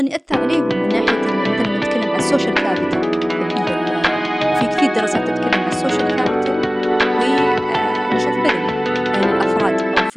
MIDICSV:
0, 0, Header, 1, 7, 480
1, 0, Start_track
1, 0, Tempo, 740741
1, 218, Time_signature, 4, 2, 24, 8
1, 6544, End_track
2, 0, Start_track
2, 0, Title_t, "Analog synth pad"
2, 0, Program_c, 0, 89
2, 221, Note_on_c, 0, 74, 88
2, 221, Note_on_c, 0, 83, 81
2, 1883, Note_off_c, 0, 74, 0
2, 1883, Note_off_c, 0, 83, 0
2, 1897, Note_on_c, 0, 75, 80
2, 1897, Note_on_c, 0, 78, 77
2, 1897, Note_on_c, 0, 80, 78
2, 4036, Note_off_c, 0, 75, 0
2, 4036, Note_off_c, 0, 80, 0
2, 4063, Note_on_c, 0, 81, 82
2, 4064, Note_on_c, 0, 69, 87
2, 4064, Note_on_c, 0, 83, 97
2, 5952, Note_off_c, 0, 78, 0
2, 5962, Note_off_c, 0, 83, 0
2, 5981, Note_on_c, 0, 88, 97
2, 5982, Note_on_c, 0, 76, 85
2, 6544, Note_off_c, 0, 69, 0
2, 6544, Note_off_c, 0, 76, 0
2, 6544, Note_off_c, 0, 81, 0
2, 6544, Note_off_c, 0, 88, 0
2, 6544, End_track
3, 0, Start_track
3, 0, Title_t, "Tine electric piano"
3, 0, Program_c, 1, 4
3, 204, Note_on_c, 1, 55, 117
3, 212, Note_on_c, 1, 60, 105
3, 220, Note_on_c, 1, 62, 111
3, 227, Note_on_c, 1, 64, 109
3, 237, Note_on_c, 1, 71, 123
3, 347, Control_c, 1, 64, 127
3, 481, Note_off_c, 1, 55, 0
3, 484, Note_off_c, 1, 60, 0
3, 489, Note_off_c, 1, 62, 0
3, 492, Note_off_c, 1, 64, 0
3, 497, Note_off_c, 1, 71, 0
3, 572, Note_on_c, 1, 55, 75
3, 580, Note_on_c, 1, 60, 73
3, 588, Note_on_c, 1, 62, 70
3, 597, Note_on_c, 1, 64, 73
3, 606, Note_on_c, 1, 68, 67
3, 636, Note_off_c, 1, 68, 0
3, 647, Note_on_c, 1, 69, 84
3, 1195, Note_off_c, 1, 55, 0
3, 1200, Note_off_c, 1, 60, 0
3, 1204, Note_off_c, 1, 62, 0
3, 1208, Note_off_c, 1, 64, 0
3, 1233, Note_off_c, 1, 69, 0
3, 1403, Note_on_c, 1, 55, 85
3, 1411, Note_on_c, 1, 60, 76
3, 1420, Note_on_c, 1, 62, 80
3, 1426, Note_on_c, 1, 64, 78
3, 1434, Note_on_c, 1, 66, 94
3, 1884, Note_on_c, 1, 54, 92
3, 1891, Note_off_c, 1, 55, 0
3, 1892, Note_on_c, 1, 59, 87
3, 1895, Note_off_c, 1, 60, 0
3, 1899, Note_off_c, 1, 62, 0
3, 1900, Note_off_c, 1, 64, 0
3, 1901, Note_on_c, 1, 63, 85
3, 1906, Note_off_c, 1, 66, 0
3, 1907, Control_c, 1, 64, 0
3, 1908, Note_on_c, 1, 64, 88
3, 1916, Note_on_c, 1, 66, 87
3, 1953, Note_off_c, 1, 66, 0
3, 1959, Note_on_c, 1, 68, 109
3, 2002, Control_c, 1, 64, 127
3, 2663, Note_off_c, 1, 54, 0
3, 2667, Note_off_c, 1, 59, 0
3, 2672, Note_off_c, 1, 63, 0
3, 2675, Note_off_c, 1, 64, 0
3, 2701, Note_off_c, 1, 68, 0
3, 3325, Note_on_c, 1, 54, 83
3, 3333, Note_on_c, 1, 59, 80
3, 3342, Note_on_c, 1, 63, 76
3, 3348, Note_on_c, 1, 64, 82
3, 3357, Note_on_c, 1, 71, 96
3, 3697, Note_off_c, 1, 54, 0
3, 3701, Note_off_c, 1, 59, 0
3, 3706, Note_off_c, 1, 63, 0
3, 3709, Note_off_c, 1, 64, 0
3, 3713, Note_off_c, 1, 71, 0
3, 3804, Note_on_c, 1, 54, 79
3, 3812, Note_on_c, 1, 59, 76
3, 3818, Note_on_c, 1, 63, 76
3, 3828, Note_on_c, 1, 64, 74
3, 3836, Note_on_c, 1, 68, 86
3, 3994, Note_off_c, 1, 54, 0
3, 3999, Note_off_c, 1, 59, 0
3, 4002, Note_off_c, 1, 63, 0
3, 4006, Note_off_c, 1, 64, 0
3, 4010, Note_off_c, 1, 68, 0
3, 4042, Note_on_c, 1, 55, 113
3, 4051, Note_on_c, 1, 59, 107
3, 4059, Note_on_c, 1, 62, 109
3, 4066, Note_on_c, 1, 66, 104
3, 4068, Control_c, 1, 64, 0
3, 4075, Note_on_c, 1, 69, 127
3, 4197, Control_c, 1, 64, 127
3, 4320, Note_off_c, 1, 55, 0
3, 4324, Note_off_c, 1, 59, 0
3, 4328, Note_off_c, 1, 62, 0
3, 4332, Note_off_c, 1, 66, 0
3, 4336, Note_off_c, 1, 69, 0
3, 4413, Note_on_c, 1, 55, 79
3, 4422, Note_on_c, 1, 59, 70
3, 4429, Note_on_c, 1, 62, 69
3, 4438, Note_on_c, 1, 66, 72
3, 4446, Note_on_c, 1, 68, 68
3, 4476, Note_off_c, 1, 68, 0
3, 4489, Note_on_c, 1, 69, 83
3, 5036, Note_off_c, 1, 55, 0
3, 5041, Note_off_c, 1, 59, 0
3, 5044, Note_off_c, 1, 62, 0
3, 5049, Note_off_c, 1, 66, 0
3, 5074, Note_off_c, 1, 69, 0
3, 5245, Note_on_c, 1, 55, 85
3, 5252, Note_on_c, 1, 59, 77
3, 5261, Note_on_c, 1, 62, 76
3, 5269, Note_on_c, 1, 66, 81
3, 5277, Note_on_c, 1, 71, 97
3, 5790, Note_off_c, 1, 55, 0
3, 5794, Note_off_c, 1, 59, 0
3, 5798, Note_off_c, 1, 62, 0
3, 5802, Note_off_c, 1, 66, 0
3, 5806, Note_off_c, 1, 71, 0
3, 5964, Note_on_c, 1, 55, 114
3, 5973, Note_on_c, 1, 60, 105
3, 5980, Note_on_c, 1, 64, 109
3, 5987, Control_c, 1, 64, 0
3, 5987, Note_on_c, 1, 65, 104
3, 5996, Note_on_c, 1, 68, 105
3, 6033, Note_off_c, 1, 68, 0
3, 6038, Note_on_c, 1, 69, 121
3, 6096, Control_c, 1, 64, 127
3, 6544, Note_off_c, 1, 55, 0
3, 6544, Note_off_c, 1, 60, 0
3, 6544, Note_off_c, 1, 64, 0
3, 6544, Note_off_c, 1, 65, 0
3, 6544, Note_off_c, 1, 69, 0
3, 6544, End_track
4, 0, Start_track
4, 0, Title_t, "Clean electric guitar"
4, 0, Program_c, 2, 27
4, 218, Note_on_c, 2, 48, 83
4, 461, Note_on_c, 2, 59, 68
4, 700, Note_on_c, 2, 52, 63
4, 937, Note_off_c, 2, 59, 0
4, 940, Note_on_c, 2, 57, 63
4, 1066, Note_off_c, 2, 57, 0
4, 1066, Note_on_c, 2, 59, 49
4, 1177, Note_on_c, 2, 62, 76
4, 1411, Note_off_c, 2, 59, 0
4, 1418, Note_on_c, 2, 59, 61
4, 1649, Note_off_c, 2, 62, 0
4, 1656, Note_on_c, 2, 62, 69
4, 1895, Note_off_c, 2, 52, 0
4, 1897, Note_on_c, 2, 52, 84
4, 1949, Note_off_c, 2, 62, 0
4, 1950, Note_off_c, 2, 48, 0
4, 2130, Note_off_c, 2, 52, 0
4, 2138, Note_on_c, 2, 52, 88
4, 2377, Note_on_c, 2, 63, 68
4, 2618, Note_off_c, 2, 59, 0
4, 2621, Note_on_c, 2, 56, 63
4, 2851, Note_off_c, 2, 63, 0
4, 2859, Note_on_c, 2, 63, 65
4, 3098, Note_on_c, 2, 66, 77
4, 3332, Note_off_c, 2, 63, 0
4, 3340, Note_on_c, 2, 63, 62
4, 3578, Note_off_c, 2, 66, 0
4, 3581, Note_on_c, 2, 66, 69
4, 3814, Note_off_c, 2, 56, 0
4, 3822, Note_on_c, 2, 56, 64
4, 4058, Note_off_c, 2, 52, 0
4, 4061, Note_on_c, 2, 55, 84
4, 4111, Note_off_c, 2, 63, 0
4, 4112, Note_off_c, 2, 56, 0
4, 4300, Note_off_c, 2, 66, 0
4, 4300, Note_on_c, 2, 66, 66
4, 4539, Note_on_c, 2, 59, 66
4, 4771, Note_off_c, 2, 66, 0
4, 4779, Note_on_c, 2, 66, 64
4, 5019, Note_on_c, 2, 69, 77
4, 5252, Note_off_c, 2, 66, 0
4, 5259, Note_on_c, 2, 66, 61
4, 5494, Note_off_c, 2, 69, 0
4, 5497, Note_on_c, 2, 69, 72
4, 5733, Note_off_c, 2, 59, 0
4, 5741, Note_on_c, 2, 59, 65
4, 5976, Note_off_c, 2, 55, 0
4, 5979, Note_on_c, 2, 53, 90
4, 6031, Note_off_c, 2, 59, 0
4, 6031, Note_off_c, 2, 66, 0
4, 6221, Note_on_c, 2, 64, 64
4, 6459, Note_on_c, 2, 57, 64
4, 6544, Note_off_c, 2, 53, 0
4, 6544, Note_off_c, 2, 57, 0
4, 6544, Note_off_c, 2, 64, 0
4, 6544, Note_off_c, 2, 69, 0
4, 6544, End_track
5, 0, Start_track
5, 0, Title_t, "Fingered electric bass"
5, 0, Program_c, 3, 33
5, 219, Note_on_c, 3, 36, 114
5, 538, Note_off_c, 3, 36, 0
5, 941, Note_on_c, 3, 35, 89
5, 1147, Note_off_c, 3, 35, 0
5, 1420, Note_on_c, 3, 40, 83
5, 1626, Note_off_c, 3, 40, 0
5, 1791, Note_on_c, 3, 43, 92
5, 1900, Note_off_c, 3, 43, 0
5, 1900, Note_on_c, 3, 40, 100
5, 2426, Note_off_c, 3, 40, 0
5, 2862, Note_on_c, 3, 37, 95
5, 3068, Note_off_c, 3, 37, 0
5, 3340, Note_on_c, 3, 35, 101
5, 3547, Note_off_c, 3, 35, 0
5, 3710, Note_on_c, 3, 40, 85
5, 3821, Note_on_c, 3, 30, 91
5, 3831, Note_off_c, 3, 40, 0
5, 4027, Note_off_c, 3, 30, 0
5, 4061, Note_on_c, 3, 31, 107
5, 4379, Note_off_c, 3, 31, 0
5, 4782, Note_on_c, 3, 30, 100
5, 4988, Note_off_c, 3, 30, 0
5, 5262, Note_on_c, 3, 35, 93
5, 5468, Note_off_c, 3, 35, 0
5, 5631, Note_on_c, 3, 38, 97
5, 5725, Note_off_c, 3, 38, 0
5, 5743, Note_on_c, 3, 28, 82
5, 5949, Note_off_c, 3, 28, 0
5, 5983, Note_on_c, 3, 29, 114
5, 6300, Note_off_c, 3, 29, 0
5, 6544, End_track
6, 0, Start_track
6, 0, Title_t, "Muted fingered electric bass strokes"
6, 591, Note_on_c, 9, 29, 52
6, 656, Note_off_c, 9, 29, 0
6, 831, Note_on_c, 9, 29, 47
6, 896, Note_off_c, 9, 29, 0
6, 1310, Note_on_c, 9, 29, 52
6, 1375, Note_off_c, 9, 29, 0
6, 2511, Note_on_c, 9, 29, 51
6, 2576, Note_off_c, 9, 29, 0
6, 2751, Note_on_c, 9, 29, 48
6, 2815, Note_off_c, 9, 29, 0
6, 3232, Note_on_c, 9, 29, 53
6, 3297, Note_off_c, 9, 29, 0
6, 4433, Note_on_c, 9, 29, 50
6, 4497, Note_off_c, 9, 29, 0
6, 4673, Note_on_c, 9, 29, 51
6, 4738, Note_off_c, 9, 29, 0
6, 5153, Note_on_c, 9, 29, 54
6, 5218, Note_off_c, 9, 29, 0
6, 6351, Note_on_c, 9, 29, 51
6, 6416, Note_off_c, 9, 29, 0
6, 6544, End_track
7, 0, Start_track
7, 0, Title_t, "Drums"
7, 218, Note_on_c, 9, 36, 110
7, 218, Note_on_c, 9, 42, 76
7, 282, Note_off_c, 9, 42, 0
7, 283, Note_off_c, 9, 36, 0
7, 346, Note_on_c, 9, 42, 53
7, 411, Note_off_c, 9, 42, 0
7, 458, Note_on_c, 9, 36, 91
7, 458, Note_on_c, 9, 42, 76
7, 523, Note_off_c, 9, 36, 0
7, 523, Note_off_c, 9, 42, 0
7, 587, Note_on_c, 9, 42, 46
7, 651, Note_off_c, 9, 42, 0
7, 694, Note_on_c, 9, 42, 85
7, 703, Note_on_c, 9, 39, 127
7, 759, Note_off_c, 9, 42, 0
7, 768, Note_off_c, 9, 39, 0
7, 833, Note_on_c, 9, 42, 49
7, 898, Note_off_c, 9, 42, 0
7, 942, Note_on_c, 9, 42, 71
7, 1006, Note_off_c, 9, 42, 0
7, 1067, Note_on_c, 9, 42, 46
7, 1068, Note_on_c, 9, 36, 103
7, 1132, Note_off_c, 9, 42, 0
7, 1133, Note_off_c, 9, 36, 0
7, 1179, Note_on_c, 9, 36, 99
7, 1182, Note_on_c, 9, 42, 80
7, 1244, Note_off_c, 9, 36, 0
7, 1247, Note_off_c, 9, 42, 0
7, 1312, Note_on_c, 9, 42, 50
7, 1377, Note_off_c, 9, 42, 0
7, 1419, Note_on_c, 9, 36, 89
7, 1484, Note_off_c, 9, 36, 0
7, 1662, Note_on_c, 9, 42, 75
7, 1666, Note_on_c, 9, 39, 106
7, 1727, Note_off_c, 9, 42, 0
7, 1731, Note_off_c, 9, 39, 0
7, 1791, Note_on_c, 9, 42, 58
7, 1856, Note_off_c, 9, 42, 0
7, 1899, Note_on_c, 9, 36, 109
7, 1899, Note_on_c, 9, 42, 61
7, 1964, Note_off_c, 9, 36, 0
7, 1964, Note_off_c, 9, 42, 0
7, 1964, Note_on_c, 9, 42, 57
7, 2029, Note_off_c, 9, 42, 0
7, 2029, Note_on_c, 9, 42, 55
7, 2084, Note_off_c, 9, 42, 0
7, 2084, Note_on_c, 9, 42, 56
7, 2140, Note_off_c, 9, 42, 0
7, 2140, Note_on_c, 9, 42, 77
7, 2205, Note_off_c, 9, 42, 0
7, 2269, Note_on_c, 9, 42, 55
7, 2333, Note_off_c, 9, 42, 0
7, 2379, Note_on_c, 9, 36, 90
7, 2381, Note_on_c, 9, 42, 76
7, 2444, Note_off_c, 9, 36, 0
7, 2445, Note_off_c, 9, 42, 0
7, 2509, Note_on_c, 9, 42, 46
7, 2573, Note_off_c, 9, 42, 0
7, 2616, Note_on_c, 9, 42, 79
7, 2625, Note_on_c, 9, 39, 120
7, 2681, Note_off_c, 9, 42, 0
7, 2690, Note_off_c, 9, 39, 0
7, 2754, Note_on_c, 9, 42, 51
7, 2819, Note_off_c, 9, 42, 0
7, 2861, Note_on_c, 9, 42, 76
7, 2926, Note_off_c, 9, 42, 0
7, 2987, Note_on_c, 9, 42, 48
7, 2988, Note_on_c, 9, 36, 96
7, 3051, Note_off_c, 9, 42, 0
7, 3053, Note_off_c, 9, 36, 0
7, 3102, Note_on_c, 9, 42, 76
7, 3166, Note_off_c, 9, 42, 0
7, 3232, Note_on_c, 9, 42, 52
7, 3297, Note_off_c, 9, 42, 0
7, 3339, Note_on_c, 9, 36, 87
7, 3404, Note_off_c, 9, 36, 0
7, 3581, Note_on_c, 9, 42, 74
7, 3585, Note_on_c, 9, 39, 105
7, 3646, Note_off_c, 9, 42, 0
7, 3650, Note_off_c, 9, 39, 0
7, 3709, Note_on_c, 9, 36, 105
7, 3710, Note_on_c, 9, 42, 57
7, 3773, Note_off_c, 9, 36, 0
7, 3775, Note_off_c, 9, 42, 0
7, 3817, Note_on_c, 9, 46, 75
7, 3819, Note_on_c, 9, 42, 60
7, 3881, Note_off_c, 9, 46, 0
7, 3884, Note_off_c, 9, 42, 0
7, 3884, Note_on_c, 9, 42, 61
7, 3949, Note_off_c, 9, 42, 0
7, 3950, Note_on_c, 9, 42, 56
7, 4005, Note_off_c, 9, 42, 0
7, 4005, Note_on_c, 9, 42, 58
7, 4058, Note_off_c, 9, 42, 0
7, 4058, Note_on_c, 9, 42, 79
7, 4059, Note_on_c, 9, 36, 114
7, 4123, Note_off_c, 9, 42, 0
7, 4124, Note_off_c, 9, 36, 0
7, 4187, Note_on_c, 9, 42, 54
7, 4252, Note_off_c, 9, 42, 0
7, 4298, Note_on_c, 9, 42, 77
7, 4299, Note_on_c, 9, 36, 91
7, 4363, Note_off_c, 9, 42, 0
7, 4364, Note_off_c, 9, 36, 0
7, 4427, Note_on_c, 9, 42, 50
7, 4492, Note_off_c, 9, 42, 0
7, 4534, Note_on_c, 9, 42, 83
7, 4543, Note_on_c, 9, 39, 127
7, 4599, Note_off_c, 9, 42, 0
7, 4608, Note_off_c, 9, 39, 0
7, 4674, Note_on_c, 9, 42, 50
7, 4739, Note_off_c, 9, 42, 0
7, 4781, Note_on_c, 9, 42, 70
7, 4846, Note_off_c, 9, 42, 0
7, 4909, Note_on_c, 9, 36, 99
7, 4909, Note_on_c, 9, 42, 48
7, 4974, Note_off_c, 9, 36, 0
7, 4974, Note_off_c, 9, 42, 0
7, 5020, Note_on_c, 9, 36, 99
7, 5022, Note_on_c, 9, 42, 77
7, 5085, Note_off_c, 9, 36, 0
7, 5087, Note_off_c, 9, 42, 0
7, 5152, Note_on_c, 9, 42, 51
7, 5217, Note_off_c, 9, 42, 0
7, 5260, Note_on_c, 9, 36, 85
7, 5324, Note_off_c, 9, 36, 0
7, 5502, Note_on_c, 9, 42, 73
7, 5506, Note_on_c, 9, 39, 103
7, 5567, Note_off_c, 9, 42, 0
7, 5571, Note_off_c, 9, 39, 0
7, 5629, Note_on_c, 9, 36, 104
7, 5632, Note_on_c, 9, 42, 56
7, 5694, Note_off_c, 9, 36, 0
7, 5697, Note_off_c, 9, 42, 0
7, 5740, Note_on_c, 9, 42, 59
7, 5804, Note_off_c, 9, 42, 0
7, 5804, Note_on_c, 9, 42, 62
7, 5869, Note_off_c, 9, 42, 0
7, 5869, Note_on_c, 9, 42, 54
7, 5924, Note_off_c, 9, 42, 0
7, 5924, Note_on_c, 9, 42, 54
7, 5979, Note_off_c, 9, 42, 0
7, 5979, Note_on_c, 9, 42, 76
7, 6044, Note_off_c, 9, 42, 0
7, 6108, Note_on_c, 9, 42, 55
7, 6173, Note_off_c, 9, 42, 0
7, 6219, Note_on_c, 9, 36, 91
7, 6221, Note_on_c, 9, 42, 75
7, 6284, Note_off_c, 9, 36, 0
7, 6285, Note_off_c, 9, 42, 0
7, 6348, Note_on_c, 9, 42, 47
7, 6413, Note_off_c, 9, 42, 0
7, 6457, Note_on_c, 9, 42, 78
7, 6466, Note_on_c, 9, 39, 125
7, 6522, Note_off_c, 9, 42, 0
7, 6531, Note_off_c, 9, 39, 0
7, 6544, End_track
0, 0, End_of_file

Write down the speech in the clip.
يأثر عليهم من ناحية مثلا لما نتكلم عن ال social capital في ال في ال وفي كثير دراسات تتكلم عن ال social capital والنشاط البدني آه، للأفراد أو في